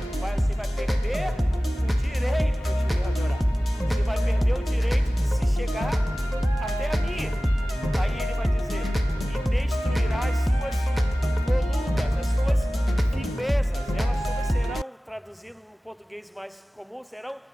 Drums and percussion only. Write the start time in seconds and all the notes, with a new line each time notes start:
0.02 closed hi-hat, shaker
0.13 open hi-hat, shaker
0.27 closed hi-hat, shaker
0.38 kick, closed hi-hat, shaker
0.53 closed hi-hat, shaker
0.64 open hi-hat, shaker
0.78 clap, closed hi-hat, shaker
0.89 kick, cross-stick, clap, closed hi-hat, shaker
1.03 closed hi-hat, shaker
1.14 mid tom, open hi-hat, shaker
1.28 cross-stick, closed hi-hat, shaker
1.39 kick, closed hi-hat, shaker
1.53 closed hi-hat, shaker
1.64 open hi-hat, shaker
1.79 closed hi-hat, shaker
1.89 kick, cross-stick, clap, closed hi-hat, shaker
2.04 closed hi-hat, shaker
2.15 open hi-hat, shaker
2.29 closed hi-hat, shaker
2.40 kick, closed hi-hat, shaker
2.54 closed hi-hat, shaker
2.65 clap, open hi-hat, shaker
2.79 closed hi-hat, shaker
2.90 kick, cross-stick, clap, closed hi-hat, shaker
3.04 closed hi-hat, shaker
3.15 open hi-hat, shaker
3.30 cross-stick, shaker
3.41 kick, closed hi-hat, shaker
3.55 closed hi-hat, shaker
3.66 open hi-hat, shaker
3.80 closed hi-hat, mid tom, shaker
3.91 kick, cross-stick, clap, closed hi-hat, shaker
4.05 closed hi-hat, shaker
4.16 open hi-hat, shaker
4.30 closed hi-hat, shaker
4.41 kick, closed hi-hat, shaker
4.56 closed hi-hat, shaker
4.67 open hi-hat, shaker
4.81 clap, closed hi-hat, shaker
4.92 kick, cross-stick, clap, closed hi-hat, shaker
5.06 closed hi-hat, shaker
5.17 mid tom, open hi-hat, shaker
5.31 cross-stick, closed hi-hat, shaker
5.42 kick, closed hi-hat, shaker
5.56 closed hi-hat, muted conga, shaker
5.68 open hi-hat, shaker
5.81 closed hi-hat, muted conga, high conga, low conga, shaker
5.93 kick, cross-stick, clap, closed hi-hat, shaker
6.06 closed hi-hat, muted conga, low conga, shaker
6.18 open hi-hat, shaker
6.32 closed hi-hat, shaker
6.43 kick, closed hi-hat, muted conga, shaker
6.57 closed hi-hat, shaker
6.68 clap, open hi-hat, muted conga, shaker
6.83 closed hi-hat, shaker
6.93 kick, cross-stick, clap, closed hi-hat, muted conga, high conga, shaker
7.08 closed hi-hat, shaker
7.19 open hi-hat, muted conga, low conga, shaker
7.33 cross-stick, shaker
7.44 kick, closed hi-hat, shaker
7.58 closed hi-hat, muted conga, shaker
7.69 open hi-hat, shaker
7.83 closed hi-hat, mid tom, muted conga, high conga, low conga, shaker
7.94 kick, cross-stick, clap, closed hi-hat, shaker
8.08 closed hi-hat, muted conga, low conga, shaker
8.20 open hi-hat, shaker
8.34 closed hi-hat, shaker
8.44 kick, closed hi-hat, muted conga, shaker
8.59 closed hi-hat, shaker
8.70 open hi-hat, muted conga, high conga, shaker
8.84 clap, closed hi-hat, high conga, shaker
8.95 kick, cross-stick, clap, closed hi-hat, muted conga, shaker
9.09 closed hi-hat, low conga, shaker
9.21 mid tom, open hi-hat, muted conga, high conga, shaker
9.35 cross-stick, closed hi-hat, shaker
9.46 kick, closed hi-hat, shaker
9.60 closed hi-hat, muted conga, shaker
9.71 open hi-hat, shaker
9.85 closed hi-hat, muted conga, high conga, low conga, shaker
9.96 kick, cross-stick, clap, closed hi-hat, shaker
10.10 closed hi-hat, muted conga, low conga, shaker
10.22 open hi-hat, shaker
10.36 closed hi-hat, shaker
10.47 kick, closed hi-hat, shaker
10.61 closed hi-hat, shaker
10.72 clap, open hi-hat, muted conga, shaker
10.86 closed hi-hat, shaker
10.97 kick, cross-stick, clap, closed hi-hat, muted conga, high conga, shaker
11.12 closed hi-hat, shaker
11.22 open hi-hat, muted conga, low conga, shaker
11.37 cross-stick, shaker
11.48 kick, closed hi-hat, shaker
11.62 closed hi-hat, muted conga, shaker
11.73 open hi-hat, shaker
11.87 closed hi-hat, mid tom, muted conga, high conga, low conga, shaker
11.98 kick, cross-stick, clap, closed hi-hat, shaker
12.12 closed hi-hat, muted conga, low conga, shaker
12.23 open hi-hat, shaker
12.37 closed hi-hat, shaker
12.48 kick, closed hi-hat, muted conga, high conga, shaker
12.62 closed hi-hat, shaker
12.73 open hi-hat, muted conga, high conga, shaker
12.88 clap, closed hi-hat, high conga, shaker
12.99 kick, cross-stick, clap, closed hi-hat, shaker
13.13 closed hi-hat, low conga, shaker
13.24 mid tom, open hi-hat, muted conga, high conga, shaker
13.38 cross-stick, closed hi-hat, shaker
13.49 kick, closed hi-hat, shaker
13.63 closed hi-hat, muted conga, shaker
13.74 open hi-hat, shaker
13.88 closed hi-hat, muted conga, high conga, low conga, shaker
13.99 kick, cross-stick, clap, closed hi-hat, shaker
14.13 closed hi-hat, muted conga, low conga, shaker
14.25 open hi-hat, shaker
14.39 closed hi-hat, shaker
14.50 kick, closed hi-hat, shaker
14.64 closed hi-hat, shaker
14.74 clap, open hi-hat, muted conga, shaker